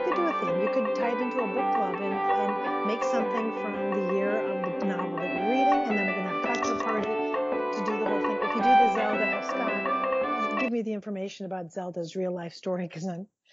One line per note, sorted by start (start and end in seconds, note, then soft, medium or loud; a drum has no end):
0.00 0.12 F3 medium
0.00 0.11 G3 medium
0.00 0.12 C4 medium
0.00 0.13 F4 medium
0.00 1.58 G4 medium
0.00 0.13 A4 medium
0.00 1.21 A4 medium
0.00 0.14 B4 medium
0.00 0.56 B4 medium
0.00 0.11 D5 medium
0.11 0.29 G3 medium
0.11 0.30 C4 medium
0.11 0.31 F4 medium
0.11 0.32 A4 medium
0.11 2.57 D5 medium
0.11 0.49 D5 loud
0.11 bodhran medium
0.31 0.40 G3 medium
0.31 0.40 C4 medium
0.31 0.40 F4 medium
0.31 0.38 A4 medium
0.31 bodhran medium
0.39 0.49 C4 soft
0.39 0.49 F4 soft
0.39 0.49 A4 medium
0.47 0.67 E3 medium
0.47 0.64 G3 medium
0.47 0.65 C4 medium
0.47 0.66 D4 medium
0.47 0.67 G4 medium
0.47 0.84 C5 loud
0.47 0.85 C5 medium
0.47 bodhran medium
0.58 bodhran soft
0.65 0.82 G3 medium
0.65 0.84 C4 medium
0.65 0.85 D4 medium
0.65 0.85 G4 medium
0.65 bodhran medium
0.83 0.93 G3 medium
0.83 0.94 C4 medium
0.83 0.92 D4 medium
0.83 0.91 G4 medium
0.83 1.04 C5 medium
0.83 1.09 C5 medium
0.83 bodhran medium
0.92 1.00 C4 soft
0.92 1.00 D4 soft
0.92 1.00 G4 soft
1.00 1.20 E3 medium
1.00 1.18 G3 medium
1.00 1.20 C4 medium
1.00 1.20 D4 medium
1.00 1.20 G4 medium
1.00 1.22 B4 medium
1.00 2.31 B4 medium
1.00 bodhran medium
1.12 bodhran soft
1.19 1.36 G3 medium
1.19 1.37 C4 medium
1.19 1.38 D4 medium
1.19 1.39 G4 medium
1.19 1.59 A4 medium
1.19 1.40 A4 medium
1.19 bodhran soft
1.38 1.47 G3 medium
1.38 1.48 C4 medium
1.38 1.47 D4 medium
1.38 1.46 G4 medium
1.38 1.95 A4 medium
1.38 bodhran medium
1.47 1.57 C4 soft
1.47 1.57 D4 soft
1.47 1.57 G4 soft
1.57 1.75 E3 medium
1.57 1.74 G3 medium
1.57 1.76 C4 medium
1.57 1.76 D4 medium
1.57 1.96 G4 medium
1.57 2.14 G4 medium
1.57 1.76 G4 medium
1.57 bodhran medium
1.75 1.91 G3 medium
1.75 1.93 C4 medium
1.75 1.93 D4 medium
1.75 1.95 G4 medium
1.75 bodhran medium
1.92 2.02 G3 medium
1.92 2.03 C4 medium
1.92 2.03 D4 medium
1.92 2.01 G4 medium
1.92 2.13 A4 medium
1.92 4.88 A4 medium
1.92 bodhran medium
2.02 2.12 C4 soft
2.02 2.11 D4 soft
2.02 2.11 G4 soft
2.11 2.29 G2 medium
2.11 2.29 D3 medium
2.11 2.27 G3 medium
2.11 2.29 B3 medium
2.11 2.29 D4 medium
2.11 2.30 G4 medium
2.11 2.30 G4 loud
2.11 5.28 G4 medium
2.11 bodhran medium
2.21 bodhran soft
2.29 2.46 G3 medium
2.29 2.47 B3 medium
2.29 2.47 D4 medium
2.29 2.48 G4 medium
2.29 2.66 B4 medium
2.29 3.07 B4 medium
2.29 bodhran medium
2.47 2.56 G3 medium
2.47 2.57 B3 medium
2.47 2.56 D4 medium
2.47 2.55 G4 medium
2.47 bodhran medium
2.56 2.65 G3 soft
2.56 2.65 B3 soft
2.56 2.66 D4 soft
2.56 2.65 G4 soft
2.65 2.83 G2 medium
2.65 2.83 D3 medium
2.65 2.81 G3 medium
2.65 2.83 B3 medium
2.65 2.83 D4 medium
2.65 2.84 G4 medium
2.65 3.02 D5 medium
2.65 5.12 D5 medium
2.65 bodhran medium
2.75 bodhran soft
2.82 3.00 G3 medium
2.82 3.01 B3 medium
2.82 3.02 D4 medium
2.82 3.02 G4 medium
2.82 bodhran soft
3.01 3.10 G3 medium
3.01 3.11 B3 medium
3.01 3.11 D4 medium
3.01 3.10 G4 medium
3.01 3.25 C5 medium
3.01 3.21 C5 medium
3.01 bodhran medium
3.11 3.19 G3 soft
3.11 3.20 B3 soft
3.11 3.19 D4 soft
3.11 3.20 G4 soft
3.19 3.38 G2 medium
3.19 3.38 D3 medium
3.19 3.35 G3 medium
3.19 3.36 B3 medium
3.19 3.38 D4 medium
3.19 3.38 G4 medium
3.19 3.55 B4 medium
3.19 3.41 B4 medium
3.19 bodhran medium
3.36 3.54 G3 medium
3.36 3.55 B3 medium
3.36 3.56 D4 medium
3.36 3.57 G4 medium
3.36 3.58 A4 medium
3.36 bodhran medium
3.55 3.64 G3 medium
3.55 3.65 B3 medium
3.55 3.65 D4 medium
3.55 3.63 G4 medium
3.55 3.79 B4 medium
3.55 3.74 B4 medium
3.65 3.73 G3 soft
3.65 3.74 B3 soft
3.65 3.73 D4 medium
3.65 3.74 G4 medium
3.73 3.92 C3 medium
3.73 3.92 E3 medium
3.73 3.90 G3 medium
3.73 3.91 C4 medium
3.73 3.92 D4 medium
3.73 3.92 G4 medium
3.73 6.37 C5 medium
3.73 4.96 C5 medium
3.73 bodhran medium
3.83 bodhran soft
3.91 4.08 G3 soft
3.91 4.09 C4 medium
3.91 4.10 D4 medium
3.91 4.11 G4 medium
3.91 bodhran medium
4.09 4.19 G3 medium
4.09 4.19 C4 medium
4.09 4.18 D4 medium
4.09 4.17 G4 medium
4.09 bodhran medium
4.19 4.28 G3 soft
4.19 4.28 C4 soft
4.19 4.28 D4 medium
4.19 4.28 G4 soft
4.28 4.46 C3 medium
4.28 4.46 E3 medium
4.28 4.45 G3 medium
4.28 4.46 C4 medium
4.28 4.47 D4 medium
4.28 4.47 G4 medium
4.28 bodhran medium
4.37 bodhran soft
4.46 4.63 G3 medium
4.46 4.64 C4 medium
4.46 4.64 D4 medium
4.46 4.65 G4 medium
4.46 bodhran soft
4.64 4.73 G3 medium
4.64 4.73 C4 medium
4.64 4.72 D4 medium
4.64 4.71 G4 medium
4.64 bodhran medium
4.72 4.81 G3 soft
4.72 4.82 C4 soft
4.72 4.82 D4 soft
4.72 4.82 G4 soft
4.82 5.00 C3 medium
4.82 5.00 E3 medium
4.82 4.97 G3 medium
4.82 4.99 C4 medium
4.82 4.99 D4 loud
4.82 5.01 G4 medium
4.82 bodhran medium
4.99 5.17 G3 medium
4.99 5.17 C4 medium
4.99 5.18 D4 medium
4.99 5.19 G4 medium
4.99 bodhran medium
5.17 5.27 G3 medium
5.17 5.27 C4 medium
5.17 5.27 D4 medium
5.17 5.27 G4 medium
5.17 5.88 E5 medium
5.17 5.39 E5 medium
5.17 bodhran medium
5.28 5.37 G3 soft
5.28 5.37 C4 medium
5.28 5.37 D4 medium
5.28 5.36 G4 medium
5.36 5.54 G2 medium
5.36 5.54 D3 loud
5.36 5.55 A3 medium
5.36 5.55 B3 medium
5.36 5.55 D4 medium
5.36 5.53 G4 medium
5.36 5.55 G5 medium
5.36 5.75 G5 loud
5.36 bodhran medium
5.55 5.70 A3 soft
5.55 5.72 B3 soft
5.55 5.73 D4 medium
5.55 5.72 G4 medium
5.55 5.77 G5 medium
5.71 5.90 A3 medium
5.71 5.90 B3 medium
5.71 5.90 D4 medium
5.71 5.90 G4 medium
5.71 7.85 F#5 medium
5.71 5.92 F#5 loud
5.71 bodhran medium
5.81 bodhran soft
5.89 6.09 D3 medium
5.89 6.09 A3 medium
5.89 6.09 B3 medium
5.89 6.09 D4 medium
5.89 6.08 G4 medium
5.89 6.43 E5 medium
5.89 6.10 E5 loud
5.89 bodhran medium
5.93 6.09 G2 medium
6.08 6.27 A3 medium
6.08 6.27 B3 medium
6.08 6.26 D5 medium
6.12 6.28 D4 medium
6.12 6.27 G4 medium
6.24 6.45 G4 medium
6.24 6.61 D5 medium
6.24 6.47 D5 loud
6.30 6.45 A3 medium
6.30 6.45 B3 medium
6.30 6.46 D4 medium
6.43 6.63 G2 medium
6.43 6.63 D3 medium
6.43 6.63 A3 medium
6.43 6.63 B3 medium
6.43 6.62 D4 medium
6.43 8.73 E5 medium
6.43 6.62 E5 medium
6.43 bodhran loud
6.47 6.61 G4 medium
6.53 bodhran soft
6.61 6.79 A3 medium
6.61 6.80 B3 medium
6.61 6.81 D4 medium
6.61 6.80 G4 medium
6.61 7.31 D5 medium
6.61 6.79 D5 medium
6.61 bodhran medium
6.80 6.98 A3 medium
6.80 6.98 B3 medium
6.80 6.98 D4 medium
6.80 6.99 G4 medium
6.80 6.98 B4 medium
6.80 bodhran medium
6.89 bodhran medium
6.98 7.16 D3 medium
6.98 7.16 A3 medium
6.98 7.17 D4 loud
6.98 7.15 F#4 medium
6.98 7.36 A4 loud
6.98 7.90 A4 medium
6.98 7.14 A4 loud
6.98 bodhran medium
7.15 7.33 D4 medium
7.15 7.33 F#4 medium
7.15 7.34 A4 medium
7.31 7.51 A3 medium
7.31 7.52 D4 medium
7.31 7.52 F#4 medium
7.31 7.54 C5 medium
7.31 8.42 D5 medium
7.31 bodhran medium
7.35 7.51 A4 medium
7.35 7.61 C5 medium
7.43 bodhran soft
7.52 7.71 D3 medium
7.52 7.69 A3 medium
7.52 7.70 D4 medium
7.52 7.71 F#4 medium
7.52 7.70 A4 medium
7.52 7.91 B4 medium
7.52 8.06 B4 medium
7.52 bodhran medium
7.70 7.88 A3 medium
7.70 7.89 D4 medium
7.70 7.88 F#4 medium
7.70 7.87 A4 medium
7.88 8.06 D4 soft
7.88 8.07 F#4 medium
7.88 8.06 A4 medium
7.88 10.68 A4 medium
7.88 bodhran medium
8.06 8.24 D3 medium
8.06 8.25 A3 medium
8.06 8.25 D4 medium
8.06 8.25 F#4 medium
8.06 8.23 A4 medium
8.06 10.08 B4 medium
8.06 8.40 B4 medium
8.06 bodhran medium
8.16 bodhran soft
8.24 8.42 D4 medium
8.24 8.43 F#4 soft
8.24 8.42 A4 medium
8.24 bodhran medium
8.41 8.60 A3 medium
8.41 8.60 D4 medium
8.41 8.60 F#4 medium
8.41 8.61 A4 medium
8.41 8.58 D5 medium
8.41 9.31 D5 medium
8.41 bodhran medium
8.50 bodhran medium
8.59 8.78 C3 medium
8.59 8.78 E3 medium
8.59 8.78 G3 medium
8.59 8.78 C4 medium
8.59 8.78 E4 medium
8.59 8.77 C5 loud
8.59 8.93 G5 loud
8.59 9.02 G5 medium
8.59 bodhran medium
8.79 8.94 G3 medium
8.79 8.96 C4 medium
8.79 8.96 E4 medium
8.79 8.96 C5 medium
8.95 9.14 G3 medium
8.95 9.14 C4 medium
8.95 9.14 E4 medium
8.95 9.13 C5 medium
8.95 10.68 F#5 medium
8.95 9.11 F#5 medium
8.95 bodhran medium
9.04 bodhran soft
9.09 9.14 D5 medium
9.09 9.33 E5 loud
9.09 bodhran medium
9.14 9.33 C3 medium
9.14 9.33 E3 medium
9.14 9.31 G3 medium
9.14 9.32 C4 medium
9.14 9.32 E4 medium
9.14 9.32 C5 medium
9.14 9.65 E5 medium
9.31 9.50 G3 medium
9.31 9.50 C4 medium
9.31 9.50 E4 medium
9.31 9.50 C5 medium
9.31 9.49 D5 medium
9.31 9.50 D5 medium
9.49 9.69 E4 medium
9.49 9.68 C5 medium
9.49 9.84 D5 medium
9.49 9.70 D5 loud
9.49 bodhran medium
9.53 9.68 G3 medium
9.53 9.68 C4 medium
9.66 9.86 C3 medium
9.66 9.86 E3 medium
9.66 9.86 G3 medium
9.66 9.87 C4 medium
9.66 10.56 E5 medium
9.66 9.86 E5 medium
9.66 bodhran medium
9.70 9.87 E4 medium
9.70 9.86 C5 medium
9.76 bodhran soft
9.84 10.05 E4 medium
9.84 10.05 C5 medium
9.84 10.22 D5 medium
9.84 10.05 D5 medium
9.84 bodhran medium
9.89 10.04 G3 medium
9.89 10.05 C4 medium
10.02 10.22 G3 medium
10.02 10.68 C5 medium
10.02 10.25 C5 loud
10.02 bodhran medium
10.06 10.23 C4 medium
10.06 10.23 E4 medium
10.06 10.24 C5 medium
10.12 bodhran medium
10.21 10.40 D3 medium
10.21 10.40 A3 medium
10.21 10.41 D4 loud
10.21 10.40 F#4 loud
10.21 10.39 A4 loud
10.21 10.68 D5 medium
10.21 10.60 D5 loud
10.21 bodhran medium
10.40 10.58 D4 soft
10.40 10.59 F#4 soft
10.40 10.58 A4 medium
10.57 10.68 A3 medium
10.57 10.68 D4 medium
10.57 10.68 F#4 medium
10.57 10.68 A4 medium
10.57 10.68 E5 medium
10.57 10.68 E5 loud
10.57 bodhran medium